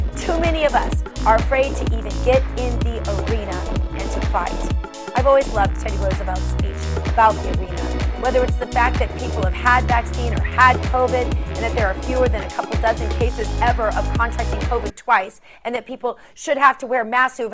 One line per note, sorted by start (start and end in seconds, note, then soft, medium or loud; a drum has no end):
0.00 1.83 B3 medium
0.00 1.83 D#4 medium
0.00 1.87 D#4 medium
0.00 1.83 G#4 medium
0.00 3.01 B4 medium
0.00 1.85 C#5 medium
0.00 downlifter medium
0.11 0.20 A1 medium
0.11 shaker soft
0.21 0.67 G#1 medium
0.21 open hi-hat loud
0.21 shaker medium
0.35 closed hi-hat medium
0.35 shaker soft
0.45 kick loud
0.45 clap loud
0.45 closed hi-hat medium
0.45 shaker soft
0.60 shaker soft
0.69 0.91 F#1 medium
0.69 open hi-hat loud
0.69 shaker medium
0.82 closed hi-hat medium
0.82 shaker soft
0.92 kick loud
0.92 closed hi-hat medium
0.92 shaker soft
1.06 cross-stick medium
1.06 shaker soft
1.16 1.51 G#1 loud
1.16 open hi-hat loud
1.16 shaker medium
1.30 cross-stick medium
1.30 closed hi-hat medium
1.30 shaker soft
1.40 kick loud
1.40 clap loud
1.40 closed hi-hat medium
1.40 shaker soft
1.53 1.85 B1 loud
1.53 shaker soft
1.63 open hi-hat loud
1.63 shaker medium
1.77 closed hi-hat medium
1.77 shaker soft
1.87 2.32 A1 loud
1.87 5.61 C#4 medium
1.87 5.65 E4 medium
1.87 5.61 E4 medium
1.87 5.61 A4 medium
1.87 5.61 E5 medium
1.87 kick loud
1.87 closed hi-hat medium
1.87 shaker soft
2.01 shaker soft
2.09 6.39 C#5 medium
2.09 open hi-hat loud
2.09 shaker medium
2.24 closed hi-hat medium
2.24 shaker soft
2.34 2.80 A1 loud
2.34 kick loud
2.34 clap loud
2.34 closed hi-hat medium
2.34 shaker soft
2.48 shaker soft
2.58 open hi-hat loud
2.58 shaker medium
2.71 closed hi-hat medium
2.71 shaker soft
2.78 3.16 C#2 loud
2.78 7.17 A5 medium
2.78 kick loud
2.78 closed hi-hat medium
2.82 shaker soft
2.96 shaker soft
3.05 open hi-hat loud
3.05 shaker medium
3.19 3.64 C#2 loud
3.19 cross-stick medium
3.19 closed hi-hat medium
3.19 shaker soft
3.29 kick loud
3.29 clap loud
3.29 closed hi-hat medium
3.29 shaker soft
3.43 shaker soft
3.52 open hi-hat loud
3.52 shaker medium
3.66 3.87 E1 loud
3.66 closed hi-hat medium
3.66 shaker soft
3.76 kick loud
3.76 closed hi-hat medium
3.76 shaker soft
3.90 3.98 B1 medium
3.90 shaker soft
3.99 4.45 A1 loud
3.99 open hi-hat loud
3.99 shaker medium
4.13 closed hi-hat medium
4.13 shaker soft
4.23 kick loud
4.23 clap loud
4.23 closed hi-hat medium
4.23 shaker soft
4.37 shaker soft
4.47 4.69 E1 medium
4.47 open hi-hat loud
4.47 shaker medium
4.60 closed hi-hat medium
4.60 shaker soft
4.70 kick loud
4.70 closed hi-hat soft
4.70 shaker soft
4.84 cross-stick medium
4.84 shaker soft
4.94 open hi-hat loud
4.94 shaker medium
5.08 cross-stick medium
5.08 closed hi-hat medium
5.08 shaker soft
5.17 kick loud
5.17 clap loud
5.17 closed hi-hat soft
5.17 shaker soft
5.32 shaker soft
5.41 5.53 E1 loud
5.41 open hi-hat loud
5.41 shaker medium
5.55 5.63 A1 medium
5.55 closed hi-hat medium
5.55 shaker soft
5.65 6.10 B1 loud
5.65 9.39 B3 medium
5.65 9.43 D#4 medium
5.65 9.39 D#4 medium
5.65 9.39 F#4 medium
5.65 9.39 D#5 medium
5.65 kick loud
5.65 closed hi-hat medium
5.65 shaker soft
5.79 shaker soft
5.88 open hi-hat loud
5.88 shaker medium
6.01 10.05 B4 medium
6.01 closed hi-hat medium
6.01 shaker soft
6.12 6.58 B1 loud
6.12 kick loud
6.12 clap loud
6.12 closed hi-hat medium
6.12 shaker soft
6.26 shaker soft
6.36 open hi-hat loud
6.36 shaker medium
6.49 closed hi-hat medium
6.49 shaker soft
6.59 6.94 D#2 loud
6.59 10.95 F#5 medium
6.59 kick loud
6.59 closed hi-hat medium
6.59 shaker soft
6.74 shaker soft
6.83 open hi-hat loud
6.83 shaker medium
6.97 7.42 D#2 loud
6.97 cross-stick medium
6.97 closed hi-hat medium
6.97 shaker soft
7.07 kick loud
7.07 clap loud
7.07 closed hi-hat soft
7.07 shaker soft
7.21 shaker soft
7.30 open hi-hat loud
7.30 shaker medium
7.44 7.65 A1 loud
7.44 closed hi-hat medium
7.44 shaker soft
7.54 kick loud
7.54 closed hi-hat soft
7.54 shaker soft
7.68 7.76 C#2 medium
7.68 shaker soft
7.77 8.23 B1 loud
7.77 open hi-hat loud
7.77 shaker medium
7.91 closed hi-hat medium
7.91 shaker soft
8.01 kick loud
8.01 clap loud
8.01 closed hi-hat medium
8.01 shaker soft
8.16 shaker soft
8.25 8.47 A1 medium
8.25 open hi-hat loud
8.25 shaker medium
8.38 closed hi-hat medium
8.38 shaker soft
8.48 kick loud
8.48 closed hi-hat medium
8.48 shaker soft
8.62 cross-stick medium
8.62 shaker soft
8.72 9.07 B1 loud
8.72 open hi-hat loud
8.72 shaker medium
8.86 cross-stick medium
8.86 closed hi-hat medium
8.86 shaker soft
8.96 kick loud
8.96 clap loud
8.96 closed hi-hat medium
8.96 shaker soft
9.09 9.41 D#2 loud
9.09 shaker soft
9.19 open hi-hat loud
9.19 shaker medium
9.33 closed hi-hat medium
9.33 shaker soft
9.43 9.88 C#2 loud
9.43 13.17 C#4 medium
9.43 13.17 E4 medium
9.43 13.21 E4 loud
9.43 14.90 G#4 medium
9.43 11.30 E5 medium
9.43 kick loud
9.43 closed hi-hat medium
9.43 shaker soft
9.53 14.74 C#5 medium
9.57 shaker soft
9.66 open hi-hat loud
9.66 shaker medium
9.80 closed hi-hat medium
9.80 shaker soft
9.90 10.36 C#2 loud
9.90 kick loud
9.90 clap loud
9.90 closed hi-hat medium
9.90 shaker soft
9.97 14.90 G#5 loud
10.04 shaker soft
10.14 open hi-hat loud
10.14 shaker medium
10.27 closed hi-hat medium
10.27 shaker soft
10.37 10.72 E2 loud
10.37 kick loud
10.37 closed hi-hat medium
10.37 shaker soft
10.52 shaker soft
10.61 open hi-hat loud
10.61 shaker medium
10.74 11.20 E2 loud
10.74 cross-stick medium
10.74 closed hi-hat medium
10.74 shaker soft
10.84 kick loud
10.84 clap loud
10.84 closed hi-hat medium
10.84 shaker soft
10.99 shaker soft
11.08 open hi-hat loud
11.08 shaker medium
11.22 11.43 B1 loud
11.22 closed hi-hat medium
11.22 shaker soft
11.32 13.19 F#5 medium
11.32 kick loud
11.32 closed hi-hat medium
11.32 shaker soft
11.45 11.54 D#2 loud
11.45 shaker soft
11.55 12.01 C#2 medium
11.55 open hi-hat loud
11.55 shaker medium
11.69 closed hi-hat medium
11.69 shaker soft
11.79 kick loud
11.79 clap loud
11.79 closed hi-hat medium
11.79 shaker soft
11.93 shaker soft
12.02 12.25 B1 medium
12.02 open hi-hat loud
12.02 shaker medium
12.16 closed hi-hat medium
12.16 shaker soft
12.26 12.48 C#2 loud
12.26 kick loud
12.26 closed hi-hat medium
12.26 shaker soft
12.40 cross-stick medium
12.40 clap soft
12.40 shaker soft
12.50 open hi-hat loud
12.50 shaker medium
12.63 cross-stick medium
12.63 closed hi-hat medium
12.63 shaker soft
12.73 12.95 C#2 loud
12.73 kick loud
12.73 snare medium
12.73 clap loud
12.73 closed hi-hat medium
12.73 shaker soft
12.87 snare medium
12.87 shaker soft
12.97 13.19 C#2 medium
12.97 open hi-hat loud
12.97 shaker medium
13.11 snare medium
13.11 closed hi-hat medium
13.11 shaker soft
13.21 13.66 G#1 loud
13.21 14.90 B3 medium
13.21 14.90 D#4 medium
13.21 14.90 D#5 medium
13.21 kick loud
13.21 closed hi-hat medium
13.21 crash medium
13.21 shaker soft
13.35 shaker soft
13.44 open hi-hat loud
13.44 shaker medium
13.50 14.90 B4 medium
13.58 closed hi-hat medium
13.58 shaker soft
13.68 14.14 G#1 loud
13.68 kick loud
13.68 clap loud
13.68 closed hi-hat medium
13.68 shaker soft
13.82 shaker soft
13.91 open hi-hat loud
13.91 shaker medium
14.05 closed hi-hat medium
14.05 shaker soft
14.15 14.50 B1 loud
14.15 kick loud
14.15 closed hi-hat medium
14.15 shaker soft
14.30 shaker soft
14.39 open hi-hat loud
14.39 shaker medium
14.52 14.90 B1 loud
14.52 cross-stick medium
14.52 closed hi-hat medium
14.52 shaker soft
14.62 kick loud
14.62 clap loud
14.62 closed hi-hat medium
14.62 shaker soft
14.77 shaker soft
14.86 open hi-hat loud
14.86 shaker medium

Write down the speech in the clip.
Too many of us are afraid to even get in the arena and to fight. I've always loved Teddy Roosevelt's speech about the arena, whether it's the fact that people have had vaccine or had COVID, and that there are fewer than a couple dozen cases ever of contracting COVID twice, and that people should have to wear masks who've